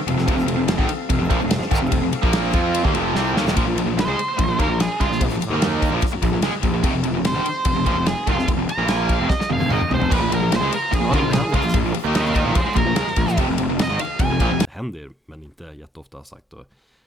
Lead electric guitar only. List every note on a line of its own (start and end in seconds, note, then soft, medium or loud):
4.00 4.58 C5 loud
4.62 4.80 A#4 medium
4.81 5.00 G#4 medium
5.01 5.20 F4 loud
7.26 7.85 C5 loud
7.86 8.06 C5 medium
8.07 8.27 G#4 medium
8.29 8.48 F4 loud
8.69 8.89 A#5 loud
8.89 9.09 G#5 medium
9.12 9.29 F5 medium
9.29 9.49 D#5 loud
9.52 9.71 F5 medium
9.73 9.91 D#5 medium
9.94 10.12 C5 medium
10.13 10.32 B4 medium
10.34 10.53 A#4 medium
10.56 10.74 C5 medium
10.74 10.93 A#4 medium
10.94 11.13 G#4 medium
11.14 11.33 F4 loud
11.33 11.53 G#4 loud
11.55 11.75 F4 loud
12.16 12.36 G#4 medium
12.16 12.35 F5 medium
12.34 12.54 A#4 medium
12.34 12.55 D#5 medium
12.56 12.75 D#4 medium
12.56 12.76 C5 medium
12.78 13.37 A#4 loud
13.82 14.00 D#5 medium
14.01 14.20 F5 loud
14.20 14.65 G#5 loud